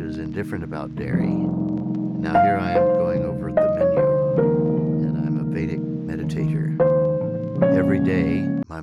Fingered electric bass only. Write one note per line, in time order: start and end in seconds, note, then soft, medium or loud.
0.00 0.28 C2 medium
0.97 1.10 E1 medium
1.13 1.80 F2 loud
3.15 3.49 C#2 medium
3.97 4.30 D2 medium
4.36 4.70 D#2 loud
4.77 5.95 D#2 medium
6.23 6.37 D#2 medium
6.39 6.73 D#3 medium
6.80 7.14 D#2 medium
7.21 7.54 A1 medium
7.61 8.28 A#1 loud